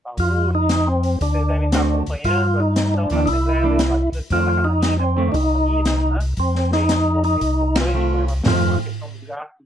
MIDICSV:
0, 0, Header, 1, 5, 480
1, 0, Start_track
1, 0, Tempo, 517688
1, 163, Time_signature, 4, 2, 24, 8
1, 8692, End_track
2, 0, Start_track
2, 0, Title_t, "Tonewheel organ"
2, 0, Program_c, 0, 16
2, 183, Note_on_c, 0, 65, 82
2, 470, Note_off_c, 0, 65, 0
2, 508, Note_on_c, 0, 63, 76
2, 809, Note_on_c, 0, 60, 65
2, 823, Note_off_c, 0, 63, 0
2, 1102, Note_off_c, 0, 60, 0
2, 1132, Note_on_c, 0, 62, 69
2, 1883, Note_off_c, 0, 62, 0
2, 2088, Note_on_c, 0, 65, 78
2, 2410, Note_on_c, 0, 63, 73
2, 2411, Note_off_c, 0, 65, 0
2, 2726, Note_on_c, 0, 62, 77
2, 2732, Note_off_c, 0, 63, 0
2, 3004, Note_off_c, 0, 62, 0
2, 3020, Note_on_c, 0, 63, 57
2, 3043, Note_on_c, 0, 64, 72
2, 3049, Note_off_c, 0, 63, 0
2, 3799, Note_off_c, 0, 64, 0
2, 4011, Note_on_c, 0, 65, 88
2, 4307, Note_on_c, 0, 63, 79
2, 4332, Note_off_c, 0, 65, 0
2, 4608, Note_off_c, 0, 63, 0
2, 4631, Note_on_c, 0, 60, 72
2, 4890, Note_off_c, 0, 60, 0
2, 4931, Note_on_c, 0, 62, 53
2, 4957, Note_on_c, 0, 63, 74
2, 4965, Note_off_c, 0, 62, 0
2, 5718, Note_off_c, 0, 63, 0
2, 5930, Note_on_c, 0, 60, 64
2, 6222, Note_off_c, 0, 60, 0
2, 6242, Note_on_c, 0, 63, 90
2, 6708, Note_off_c, 0, 63, 0
2, 6719, Note_on_c, 0, 63, 94
2, 7207, Note_on_c, 0, 65, 91
2, 7213, Note_off_c, 0, 63, 0
2, 7650, Note_off_c, 0, 65, 0
2, 7862, Note_on_c, 0, 65, 65
2, 8148, Note_off_c, 0, 65, 0
2, 8692, End_track
3, 0, Start_track
3, 0, Title_t, "Hollow-body jazz guitar"
3, 0, Program_c, 1, 26
3, 1604, Note_on_c, 1, 50, 47
3, 1610, Note_on_c, 1, 60, 55
3, 1611, Note_on_c, 1, 57, 50
3, 1616, Note_on_c, 1, 66, 51
3, 1886, Note_off_c, 1, 50, 0
3, 1889, Note_off_c, 1, 57, 0
3, 1889, Note_off_c, 1, 60, 0
3, 1892, Note_off_c, 1, 66, 0
3, 2887, Note_on_c, 1, 52, 59
3, 2894, Note_on_c, 1, 58, 59
3, 2897, Note_on_c, 1, 62, 62
3, 3026, Note_off_c, 1, 52, 0
3, 3030, Note_off_c, 1, 58, 0
3, 3031, Note_off_c, 1, 62, 0
3, 3367, Note_on_c, 1, 52, 49
3, 3375, Note_on_c, 1, 58, 47
3, 3375, Note_on_c, 1, 62, 56
3, 3506, Note_off_c, 1, 52, 0
3, 3510, Note_off_c, 1, 58, 0
3, 3510, Note_off_c, 1, 62, 0
3, 4003, Note_on_c, 1, 51, 56
3, 4008, Note_on_c, 1, 60, 67
3, 4009, Note_on_c, 1, 57, 54
3, 4284, Note_off_c, 1, 51, 0
3, 4287, Note_off_c, 1, 57, 0
3, 4287, Note_off_c, 1, 60, 0
3, 4790, Note_on_c, 1, 51, 59
3, 4800, Note_on_c, 1, 57, 64
3, 4802, Note_on_c, 1, 60, 60
3, 4938, Note_off_c, 1, 51, 0
3, 4943, Note_off_c, 1, 57, 0
3, 4944, Note_off_c, 1, 60, 0
3, 7362, Note_on_c, 1, 51, 42
3, 7369, Note_on_c, 1, 57, 55
3, 7372, Note_on_c, 1, 60, 53
3, 7647, Note_off_c, 1, 51, 0
3, 7651, Note_off_c, 1, 57, 0
3, 7653, Note_off_c, 1, 60, 0
3, 7846, Note_on_c, 1, 51, 57
3, 7856, Note_on_c, 1, 57, 54
3, 7860, Note_on_c, 1, 60, 59
3, 8130, Note_off_c, 1, 51, 0
3, 8135, Note_off_c, 1, 57, 0
3, 8137, Note_off_c, 1, 60, 0
3, 8692, End_track
4, 0, Start_track
4, 0, Title_t, "Tonewheel organ"
4, 0, Program_c, 2, 16
4, 160, Note_on_c, 2, 41, 72
4, 1081, Note_off_c, 2, 41, 0
4, 1124, Note_on_c, 2, 38, 76
4, 1880, Note_off_c, 2, 38, 0
4, 1920, Note_on_c, 2, 38, 32
4, 2000, Note_off_c, 2, 38, 0
4, 2083, Note_on_c, 2, 43, 79
4, 2838, Note_off_c, 2, 43, 0
4, 2875, Note_on_c, 2, 38, 59
4, 3025, Note_off_c, 2, 38, 0
4, 3035, Note_on_c, 2, 36, 86
4, 3794, Note_off_c, 2, 36, 0
4, 3823, Note_on_c, 2, 36, 34
4, 3907, Note_off_c, 2, 36, 0
4, 3990, Note_on_c, 2, 41, 75
4, 4916, Note_off_c, 2, 41, 0
4, 4950, Note_on_c, 2, 36, 82
4, 5877, Note_off_c, 2, 36, 0
4, 5908, Note_on_c, 2, 41, 75
4, 6838, Note_off_c, 2, 41, 0
4, 6876, Note_on_c, 2, 36, 78
4, 7803, Note_off_c, 2, 36, 0
4, 7840, Note_on_c, 2, 41, 81
4, 8137, Note_off_c, 2, 41, 0
4, 8692, End_track
5, 0, Start_track
5, 0, Title_t, "Drums"
5, 162, Note_on_c, 9, 36, 28
5, 163, Note_on_c, 9, 46, 39
5, 255, Note_off_c, 9, 36, 0
5, 256, Note_off_c, 9, 46, 0
5, 643, Note_on_c, 9, 42, 46
5, 644, Note_on_c, 9, 38, 60
5, 735, Note_off_c, 9, 42, 0
5, 737, Note_off_c, 9, 38, 0
5, 958, Note_on_c, 9, 46, 31
5, 1051, Note_off_c, 9, 46, 0
5, 1121, Note_on_c, 9, 36, 33
5, 1122, Note_on_c, 9, 46, 42
5, 1214, Note_off_c, 9, 36, 0
5, 1214, Note_off_c, 9, 46, 0
5, 1597, Note_on_c, 9, 42, 51
5, 1599, Note_on_c, 9, 38, 63
5, 1690, Note_off_c, 9, 42, 0
5, 1692, Note_off_c, 9, 38, 0
5, 1914, Note_on_c, 9, 46, 34
5, 2007, Note_off_c, 9, 46, 0
5, 2079, Note_on_c, 9, 46, 39
5, 2080, Note_on_c, 9, 36, 29
5, 2171, Note_off_c, 9, 46, 0
5, 2173, Note_off_c, 9, 36, 0
5, 2559, Note_on_c, 9, 42, 48
5, 2561, Note_on_c, 9, 38, 58
5, 2652, Note_off_c, 9, 42, 0
5, 2654, Note_off_c, 9, 38, 0
5, 2872, Note_on_c, 9, 46, 33
5, 2965, Note_off_c, 9, 46, 0
5, 3032, Note_on_c, 9, 46, 41
5, 3035, Note_on_c, 9, 36, 29
5, 3125, Note_off_c, 9, 46, 0
5, 3128, Note_off_c, 9, 36, 0
5, 3514, Note_on_c, 9, 42, 47
5, 3516, Note_on_c, 9, 38, 67
5, 3607, Note_off_c, 9, 42, 0
5, 3608, Note_off_c, 9, 38, 0
5, 3830, Note_on_c, 9, 46, 34
5, 3922, Note_off_c, 9, 46, 0
5, 3990, Note_on_c, 9, 46, 39
5, 3992, Note_on_c, 9, 36, 30
5, 4082, Note_off_c, 9, 46, 0
5, 4085, Note_off_c, 9, 36, 0
5, 4473, Note_on_c, 9, 42, 46
5, 4475, Note_on_c, 9, 38, 61
5, 4566, Note_off_c, 9, 42, 0
5, 4568, Note_off_c, 9, 38, 0
5, 4951, Note_on_c, 9, 36, 32
5, 4953, Note_on_c, 9, 46, 45
5, 5044, Note_off_c, 9, 36, 0
5, 5046, Note_off_c, 9, 46, 0
5, 5427, Note_on_c, 9, 42, 48
5, 5429, Note_on_c, 9, 38, 62
5, 5520, Note_off_c, 9, 42, 0
5, 5522, Note_off_c, 9, 38, 0
5, 5752, Note_on_c, 9, 46, 34
5, 5845, Note_off_c, 9, 46, 0
5, 5904, Note_on_c, 9, 46, 39
5, 5910, Note_on_c, 9, 36, 31
5, 5997, Note_off_c, 9, 46, 0
5, 6003, Note_off_c, 9, 36, 0
5, 6076, Note_on_c, 9, 38, 27
5, 6169, Note_off_c, 9, 38, 0
5, 6233, Note_on_c, 9, 38, 37
5, 6325, Note_off_c, 9, 38, 0
5, 6388, Note_on_c, 9, 42, 50
5, 6390, Note_on_c, 9, 38, 60
5, 6481, Note_off_c, 9, 42, 0
5, 6483, Note_off_c, 9, 38, 0
5, 6711, Note_on_c, 9, 46, 34
5, 6804, Note_off_c, 9, 46, 0
5, 6873, Note_on_c, 9, 46, 43
5, 6875, Note_on_c, 9, 36, 32
5, 6965, Note_off_c, 9, 46, 0
5, 6968, Note_off_c, 9, 36, 0
5, 7191, Note_on_c, 9, 51, 65
5, 7193, Note_on_c, 9, 38, 74
5, 7284, Note_off_c, 9, 51, 0
5, 7286, Note_off_c, 9, 38, 0
5, 7680, Note_on_c, 9, 46, 36
5, 7773, Note_off_c, 9, 46, 0
5, 7843, Note_on_c, 9, 38, 82
5, 7843, Note_on_c, 9, 43, 85
5, 7843, Note_on_c, 9, 46, 74
5, 7935, Note_off_c, 9, 38, 0
5, 7935, Note_off_c, 9, 43, 0
5, 7935, Note_off_c, 9, 46, 0
5, 8692, End_track
0, 0, End_of_file